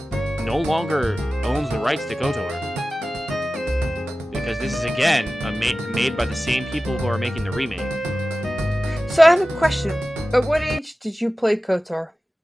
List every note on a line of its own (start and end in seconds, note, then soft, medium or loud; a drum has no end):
0.11 0.56 G1 medium
0.11 0.62 G3 medium
0.11 0.34 C#4 medium
0.11 0.34 F4 medium
0.11 0.34 A#4 medium
0.11 0.53 C#5 medium
0.11 pandeiro medium
0.26 pandeiro soft
0.37 0.62 C#4 medium
0.37 0.63 F4 medium
0.37 0.63 A#4 medium
0.37 pandeiro medium
0.50 0.67 D5 medium
0.50 pandeiro medium
0.64 0.98 G2 medium
0.64 1.15 G3 medium
0.64 1.03 C#5 medium
0.64 pandeiro medium
0.78 1.14 C#4 medium
0.78 1.14 F4 medium
0.78 1.14 A#4 medium
0.78 pandeiro soft
0.90 pandeiro medium
1.03 1.15 G2 medium
1.03 1.33 A#4 medium
1.03 pandeiro medium
1.17 1.51 C2 medium
1.17 1.68 C3 medium
1.17 1.66 A#3 medium
1.17 1.66 E4 medium
1.17 1.67 G#4 medium
1.17 pandeiro medium
1.31 1.45 C5 medium
1.31 pandeiro soft
1.43 1.58 D#5 medium
1.43 pandeiro medium
1.55 1.72 G#1 medium
1.55 1.97 E5 medium
1.55 pandeiro medium
1.70 2.15 E2 medium
1.70 2.21 C3 medium
1.70 2.19 A#3 medium
1.70 2.19 E4 medium
1.70 2.20 G#4 medium
1.70 pandeiro medium
1.84 pandeiro soft
1.96 2.11 C5 medium
1.96 pandeiro medium
2.09 2.26 C#5 medium
2.09 pandeiro medium
2.22 2.68 F2 medium
2.22 2.73 F3 medium
2.22 2.58 C4 medium
2.22 2.58 D#4 medium
2.22 2.59 G#4 medium
2.22 2.53 D#5 loud
2.22 pandeiro medium
2.37 pandeiro soft
2.49 2.77 F5 medium
2.49 pandeiro medium
2.61 2.98 C4 medium
2.61 2.98 D#4 medium
2.61 2.98 G#4 medium
2.61 pandeiro medium
2.75 3.26 C3 medium
2.75 3.10 F3 medium
2.75 2.89 G#5 loud
2.75 pandeiro medium
2.90 3.04 G5 loud
2.90 pandeiro soft
3.01 3.24 C4 medium
3.01 3.24 D#4 medium
3.01 3.25 G#4 medium
3.01 3.29 F5 medium
3.01 pandeiro medium
3.15 3.26 F3 medium
3.15 pandeiro medium
3.28 3.63 F2 medium
3.28 3.79 F3 medium
3.28 3.44 C4 medium
3.28 3.45 D#4 medium
3.28 3.45 G#4 medium
3.28 3.58 D#5 medium
3.28 pandeiro medium
3.42 pandeiro soft
3.54 3.90 C4 medium
3.54 3.91 D#4 medium
3.54 3.91 G#4 medium
3.54 4.09 C5 medium
3.54 pandeiro medium
3.67 3.83 C2 medium
3.67 pandeiro medium
3.81 4.27 F2 medium
3.81 4.32 C3 medium
3.81 pandeiro medium
3.95 4.31 C4 medium
3.95 4.31 D#4 medium
3.95 4.31 G#4 medium
3.95 pandeiro soft
4.07 pandeiro medium
4.20 pandeiro soft
4.34 4.79 A#1 medium
4.34 4.85 A#2 medium
4.34 4.51 G#3 medium
4.34 4.51 B3 medium
4.34 4.51 D4 medium
4.34 4.74 D5 loud
4.34 pandeiro medium
4.48 pandeiro soft
4.60 4.86 G#3 medium
4.60 4.86 B3 medium
4.60 4.87 D4 medium
4.60 pandeiro medium
4.73 5.14 D#5 loud
4.73 pandeiro medium
4.87 5.21 A#2 medium
4.87 5.38 F3 medium
4.87 pandeiro medium
5.02 5.37 G#3 medium
5.02 5.37 B3 medium
5.02 5.38 D4 medium
5.02 pandeiro soft
5.12 5.66 D5 medium
5.12 pandeiro medium
5.25 5.38 A#2 medium
5.25 pandeiro medium
5.40 5.63 A#1 medium
5.40 5.91 A#2 medium
5.40 5.90 G#3 medium
5.40 5.90 B3 soft
5.40 5.90 D4 medium
5.40 pandeiro medium
5.55 pandeiro soft
5.66 5.90 G2 medium
5.66 6.33 A#4 medium
5.66 pandeiro medium
5.79 pandeiro medium
5.93 6.17 F2 medium
5.93 6.44 F3 medium
5.93 6.43 G#3 medium
5.93 6.43 B3 medium
5.93 6.43 D4 medium
5.93 pandeiro medium
6.07 pandeiro soft
6.19 6.43 D2 medium
6.19 pandeiro medium
6.32 6.85 D5 medium
6.32 pandeiro medium
6.46 6.92 C2 medium
6.46 6.97 C3 medium
6.46 6.71 G3 medium
6.46 6.71 A#3 medium
6.46 6.72 D#4 medium
6.46 pandeiro medium
6.60 pandeiro soft
6.72 pandeiro medium
6.85 7.21 G3 medium
6.85 7.21 A#3 medium
6.85 7.21 D#4 medium
6.85 7.27 C5 medium
6.85 pandeiro medium
6.99 7.50 G2 soft
6.99 7.33 G2 medium
6.99 pandeiro medium
7.13 pandeiro soft
7.25 7.74 G3 medium
7.25 7.74 A#3 medium
7.25 7.74 D#4 medium
7.25 7.52 A#4 medium
7.25 pandeiro medium
7.38 7.50 G2 medium
7.38 pandeiro medium
7.52 7.86 C2 medium
7.52 8.02 C3 soft
7.52 7.64 A#4 medium
7.52 pandeiro medium
7.66 pandeiro soft
7.77 7.94 G3 medium
7.77 7.94 A#3 soft
7.77 7.94 D#4 medium
7.77 8.41 C5 loud
7.77 pandeiro medium
7.91 8.06 C2 medium
7.91 pandeiro medium
8.05 8.55 G2 medium
8.05 8.39 G2 medium
8.05 8.41 G3 medium
8.05 8.41 A#3 medium
8.05 8.41 D#4 medium
8.05 pandeiro medium
8.19 pandeiro soft
8.31 pandeiro medium
8.43 8.56 D#2 medium
8.43 8.82 F#3 medium
8.43 8.83 B3 medium
8.43 8.83 D#4 medium
8.43 8.99 D#5 medium
8.43 pandeiro soft
8.58 9.03 G#1 medium
8.58 9.08 G#2 medium
8.58 pandeiro medium
8.71 pandeiro soft
8.84 9.09 F#3 medium
8.84 9.09 B3 medium
8.84 9.09 D#4 medium
8.84 pandeiro medium
8.96 9.39 C#5 medium
8.96 pandeiro medium
9.10 9.49 D#2 medium
9.10 9.61 D#3 medium
9.10 pandeiro medium
9.24 9.46 F#3 medium
9.24 9.47 B3 medium
9.24 9.47 D#4 medium
9.24 pandeiro soft
9.36 9.89 B4 medium
9.36 pandeiro medium
9.49 9.61 B1 medium
9.49 9.99 F3 medium
9.49 9.99 B3 medium
9.49 9.99 D#4 medium
9.49 pandeiro medium
9.63 9.97 C#2 medium
9.63 10.14 C#3 medium
9.63 pandeiro medium
9.77 pandeiro soft
9.89 10.27 C#5 medium
9.89 pandeiro medium
10.02 10.19 C#2 medium
10.02 pandeiro medium
10.16 10.51 G#1 medium
10.16 10.67 G#2 medium
10.16 10.51 F3 medium
10.16 10.51 B3 medium
10.16 10.51 D#4 medium
10.16 pandeiro medium
10.31 pandeiro soft
10.42 pandeiro medium
10.55 10.67 D2 medium
10.55 10.79 D#5 medium
10.55 pandeiro medium
10.70 10.79 D#2 medium
10.70 10.79 D#3 medium
10.70 10.79 A#3 medium
10.70 10.79 C4 medium
10.70 10.79 G4 medium
10.70 pandeiro medium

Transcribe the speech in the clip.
no longer owns the rights to KOTOR. Because this is again a ma- made by the same people who are making the remake. So I have a question. At what age did you play KOTOR?